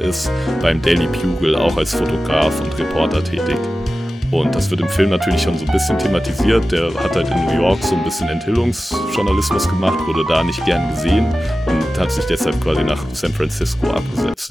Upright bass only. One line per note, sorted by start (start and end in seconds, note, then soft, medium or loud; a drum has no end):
0.00 0.24 D#2 medium
0.24 0.59 C2 medium
0.61 0.96 B1 medium
0.96 1.08 A#1 medium
1.08 1.20 G#1 medium
1.21 1.32 F#1 medium
1.33 1.68 C#2 medium
1.69 2.04 G#1 medium
2.05 2.40 A#1 medium
2.41 2.76 C#2 medium
2.78 3.13 D#2 medium
3.14 3.49 F2 medium
3.50 3.85 G2 medium
3.86 4.21 A#2 medium
4.22 4.57 C3 medium
4.58 4.93 G2 medium
4.94 5.29 F2 medium
5.31 5.66 D#2 medium
5.67 6.02 D2 medium
6.03 6.38 C2 medium
6.39 6.74 A#1 medium
6.75 7.10 C#2 medium
7.11 7.46 C2 medium
7.47 7.82 A#1 medium
7.83 8.04 F2 medium
8.05 muted upright bass stroke soft
8.20 8.54 D#2 medium
8.55 8.76 F2 medium
8.78 muted upright bass stroke soft
8.91 9.26 D#2 medium
9.27 9.62 D2 medium
9.63 9.99 F2 medium
9.99 10.21 D#2 medium
10.22 muted upright bass stroke soft
10.35 10.71 B1 medium
10.71 10.83 C2 medium
10.83 10.95 A#1 medium
10.95 11.07 G1 medium
11.08 11.43 D#2 medium
11.44 11.79 A#1 medium
11.80 12.15 C2 medium
12.17 12.38 G#1 medium
12.40 muted upright bass stroke soft
12.53 12.88 B1 medium
12.89 13.01 C#2 medium
13.01 13.12 B1 medium
13.12 13.24 G#1 medium
13.25 13.60 G#1 medium
13.61 13.96 A#1 medium
13.97 14.08 C2 medium
14.09 14.21 A#1 medium
14.21 14.32 F#1 medium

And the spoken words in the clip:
ist, beim Daily Bugle auch als Fotograf und Reporter tätig. Und das wird im Film natürlich schon so ein bisschen thematisiert. Der hat halt in New York so ein bisschen Enthüllungsjournalismus gemacht, wurde da nicht gern gesehen und hat sich deshalb quasi nach San Francisco abgesetzt.